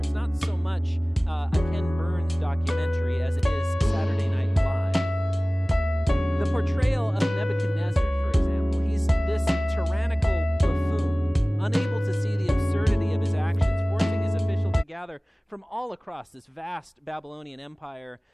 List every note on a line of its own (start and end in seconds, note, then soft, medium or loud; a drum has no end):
0.00 0.37 D2 loud
0.00 1.49 D3 medium
0.00 1.50 C#4 medium
0.00 1.51 F#4 medium
0.00 1.52 G#4 medium
0.00 1.56 D5 medium
0.00 1.53 E5 medium
0.00 closed hi-hat medium
0.41 1.13 E2 loud
0.41 cross-stick loud
0.41 closed hi-hat medium
1.16 1.51 D#2 medium
1.16 kick medium
1.16 closed hi-hat medium
1.52 3.40 E2 loud
1.52 3.76 E3 medium
1.52 3.76 D4 medium
1.52 3.77 F#4 medium
1.52 kick loud
1.52 closed hi-hat medium
1.57 3.78 G#4 medium
1.57 3.44 C#5 medium
2.30 closed hi-hat medium
2.67 3.46 B4 medium
2.67 cross-stick loud
2.67 closed hi-hat medium
3.43 3.77 F2 medium
3.43 4.53 C#5 loud
3.43 kick medium
3.43 closed hi-hat medium
3.80 5.66 F#2 loud
3.80 4.90 G#3 medium
3.80 4.91 A3 medium
3.80 4.91 E4 medium
3.80 kick loud
3.80 closed hi-hat medium
3.80 crash loud
4.19 closed hi-hat soft
4.56 4.93 E5 loud
4.56 kick medium
4.56 closed hi-hat medium
4.94 5.70 E5 loud
4.94 snare loud
4.94 closed hi-hat medium
5.33 closed hi-hat medium
5.69 6.04 D#2 loud
5.69 6.05 E5 loud
5.69 kick medium
5.69 closed hi-hat medium
6.07 6.79 E2 loud
6.07 6.58 D3 medium
6.07 6.58 F#3 medium
6.07 6.58 G#3 medium
6.07 6.58 C#4 medium
6.07 7.25 C#5 loud
6.07 kick loud
6.07 closed hi-hat medium
6.45 closed hi-hat soft
6.82 7.92 G#2 medium
6.82 kick loud
6.82 closed hi-hat medium
7.20 7.98 B4 loud
7.20 snare loud
7.20 closed hi-hat medium
7.60 closed hi-hat soft
7.96 8.30 C#2 loud
7.96 9.13 C#5 loud
7.96 kick medium
7.96 closed hi-hat medium
8.34 10.19 D2 loud
8.34 10.56 F#3 medium
8.34 10.56 G#3 medium
8.34 10.56 C#4 medium
8.34 10.56 E4 medium
8.34 kick loud
8.34 closed hi-hat medium
8.73 closed hi-hat soft
9.09 9.44 E5 loud
9.09 kick loud
9.09 closed hi-hat medium
9.47 10.23 E5 loud
9.47 snare loud
9.47 closed hi-hat medium
9.86 closed hi-hat medium
10.22 10.57 D#2 loud
10.22 10.62 E5 loud
10.22 kick medium
10.22 closed hi-hat medium
10.60 11.32 E2 medium
10.60 11.71 D3 medium
10.60 11.71 F#3 medium
10.60 11.71 G#3 medium
10.60 11.71 C#4 medium
10.60 11.71 C#5 medium
10.60 kick loud
10.60 closed hi-hat medium
10.99 closed hi-hat soft
11.35 12.45 G#2 medium
11.35 kick medium
11.35 closed hi-hat medium
11.74 12.51 B4 medium
11.74 snare loud
11.74 closed hi-hat medium
12.13 closed hi-hat soft
12.49 12.83 F2 loud
12.49 12.83 D3 medium
12.49 12.83 G#3 soft
12.49 12.83 C#4 medium
12.49 12.83 F#4 soft
12.49 13.58 C#5 medium
12.49 kick medium
12.49 closed hi-hat medium
12.87 14.72 F#2 loud
12.87 13.37 G#3 medium
12.87 13.37 A3 medium
12.87 13.37 E4 medium
12.87 kick loud
12.87 closed hi-hat medium
13.25 closed hi-hat medium
13.61 13.98 E5 medium
13.61 kick loud
13.61 closed hi-hat medium
14.00 14.34 G#3 medium
14.00 14.34 A3 medium
14.00 14.34 E4 medium
14.00 14.72 E5 loud
14.00 snare loud
14.00 closed hi-hat medium
14.39 closed hi-hat medium
14.74 14.84 D#2 medium
14.74 14.84 E5 loud
14.74 kick medium
14.74 closed hi-hat medium